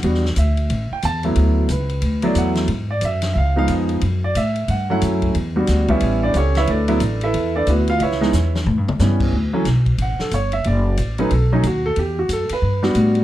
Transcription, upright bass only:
X:1
M:4/4
L:1/8
Q:"Swing" 1/4=181
K:D
V:1 name="Upright bass" clef=bass
E,,2 D,,2 A,,, z E,,2 | D,,2 C,,2 D,,2 E,,2 | ^G,,2 F,,2 C,,2 ^E,,2 | F,,2 A,,2 G,,2 F,,2 |
E,,2 D,,2 A,,,2 C,,2 | D,,2 A,,,2 E,,2 D,,2 | C,,2 E,,2 (3A,, G,, E,, G,,2 | D,,2 B,,,2 A,,, z G,,,2 |
F,,,2 A,,,2 B,,,2 ^D,,2 | E,,2 F,, z G,,2 A,,2 |]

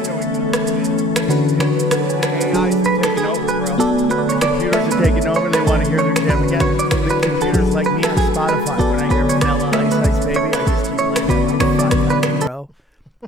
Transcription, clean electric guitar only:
X:1
M:4/4
L:1/16
Q:"Swing 16ths" 1/4=96
K:A
V:1 name="Clean electric guitar"
z16 | z2 B A G z B z A z B c d z e B | z2 c B A z c z B z c d z B z A | z2 B A G z B z A z B c d z e B |
z2 c B A z c z B z c d z B z A |]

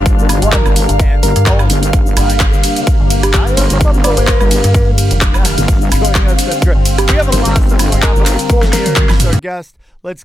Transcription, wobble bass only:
X:1
M:4/4
L:1/16
Q:"Swing 16ths" 1/4=128
K:Gm
V:1 name="Wobble bass" clef=bass
G,,,3 z2 G,,,2 z3 G,,, z3 G,,,2 | G,,,2 z12 G,,, G,,,- | G,,,3 z2 G,,,2 z8 G,,, | G,,,2 z12 G,,, G,,,- |
G,,,3 z2 G,,,2 z8 z |]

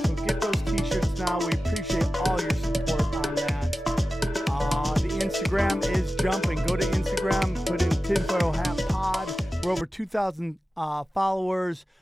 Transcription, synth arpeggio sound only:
X:1
M:4/4
L:1/16
Q:"Swing 16ths" 1/4=122
K:Clyd
V:1 name="Synth arpeggio sound"
z E z e z E D B z3 E z e z E | D B z3 E z e z E D B z3 E | z e z E D B z3 E z e z E D B | z3 E z e z E D B B E z B, E F |
z E z e z E D B z3 E z e z E |]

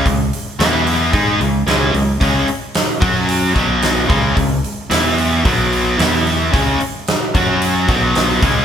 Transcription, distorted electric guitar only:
X:1
M:4/4
L:1/8
Q:1/4=111
K:Cblyd
V:1 name="Distorted electric guitar" clef=bass
[D,A,] z [=E,=B,=E]2 [A,_EA] [D,A,] [D,A,D] [D,A,] | [D,A,D] z2 [G,DG]2 [C,G,C]2 [D,A,D] | [D,A,] z [=E,=B,=E]2 [C,G,C]2 [E,B,E]2 | [D,A,D] z2 [G,DG]2 [C,G,C]2 [D,A,D] |]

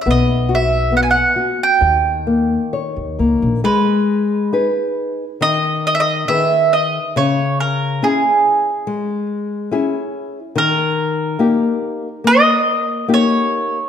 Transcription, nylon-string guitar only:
X:1
M:4/4
L:1/8
Q:1/4=69
K:D#phr
V:1 name="Nylon-string guitar"
B, F B, F D, A, c A, | [K:G#m] G,2 [DGB]2 D,2 [D,GB]2 | C,2 [CEG]2 G,2 [CEG]2 | D,2 [A,D=G]2 A,2 [A,DG]2 |]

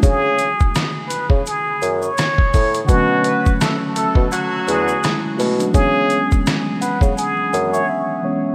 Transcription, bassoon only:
X:1
M:4/4
L:1/16
Q:"Swing 16ths" 1/4=84
K:C#phr
V:1 name="Bassoon" clef=bass
C,3 z4 C, z2 F,,2 z2 A,,2 | B,,3 z4 B,, z2 E,,2 z2 B,,2 | C,3 z4 C, z2 F,,2 z4 |]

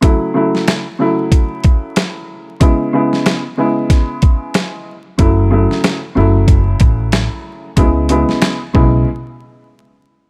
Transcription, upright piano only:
X:1
M:4/4
L:1/8
Q:"Swing 16ths" 1/4=93
K:F#m
V:1 name="Upright piano" clef=bass
[C,F,A,E] [C,F,A,E] z [C,F,A,E]4- [C,F,A,E] | [C,G,B,E] [C,G,B,E] z [C,G,B,E]4 z | [C,F,A,E] [C,F,A,E] z [C,F,A,E]4- [C,F,A,E] | [C,G,B,E] [C,G,B,E] z [C,G,B,E] z4 |]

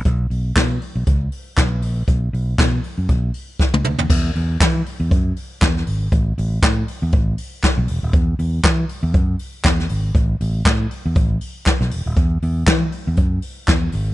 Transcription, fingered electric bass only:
X:1
M:4/4
L:1/16
Q:"Swing 16ths" 1/4=119
K:Alyd
V:1 name="Fingered electric bass" clef=bass
B,,,2 B,,,2 B,,2 z B,,, C,,2 z2 B,,,2 ^A,,,2 | B,,,2 B,,,2 B,,2 z F,, B,,,2 z3 C,, =D,, ^D,, | E,,2 E,,2 E,2 z E,, F,,2 z2 E,,2 G,,,2 | A,,,2 A,,,2 A,,2 z E,, A,,,2 z3 B,,, E,,, D,,, |
E,,2 E,,2 E,2 z E,, F,,2 z2 E,,2 G,,,2 | A,,,2 A,,,2 A,,2 z E,, A,,,2 z3 B,,, E,,, D,,, | E,,2 E,,2 E,2 z E,, F,,2 z2 E,,2 G,,,2 |]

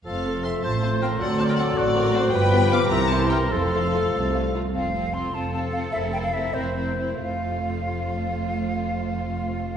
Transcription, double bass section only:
X:1
M:6/8
L:1/8
Q:3/8=99
K:F
V:1 name="Double bass section" clef=bass
F,,,3 A,,,3 | D,,3 A,,,3 | G,,,3 C,,3 | F,,,3 C,,3 |
F,,,3 F,,,3 | F,,,3 F,,,3 | F,,,6- | F,,,6 |]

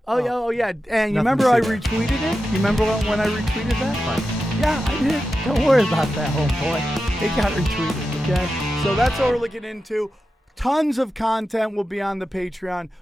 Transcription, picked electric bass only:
X:1
M:4/4
L:1/16
Q:1/4=129
K:Dm
V:1 name="Picked electric bass" clef=bass
z16 | A,,, A,,, E,,2 A,,, A,,, A,,, A,,, F,, A,,, G,, A,,, F,, A,,, A,,, A,,, | A,,, A,,, E,,2 A,,, A,,, A,,, A,,, F,, A,,, G,, A,,, F,, A,,, A,,, A,,, | D,, D,, A,,2 D,, D,, D,, D,, F,, E,, D,,2 B,, F,, E,,2 |
D,, D,, A,,2 D,, D,, D,, D,, F,, E,, D,,2 B,, F,, A,,,2 | z16 |]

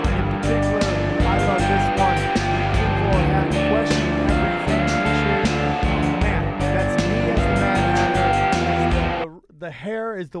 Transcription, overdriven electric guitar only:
X:1
M:4/4
L:1/8
Q:1/4=78
K:Gmix
V:1 name="Overdriven electric guitar" clef=bass
G,, D, F, B, F G F F, | D, F, F, C D A D F, | G,, D, F, B, F G F F, |]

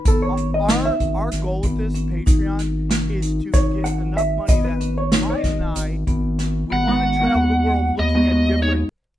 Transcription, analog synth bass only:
X:1
M:7/8
L:1/8
Q:1/4=95
K:G#m
V:1 name="Analog synth bass" clef=bass
G,,,3 G,,, G,,, G,,,2 | G,,,4 G,,,3 | G,,,3 G,,, G,,, G,,,2 | G,,,2 D,,2 D,,3 |]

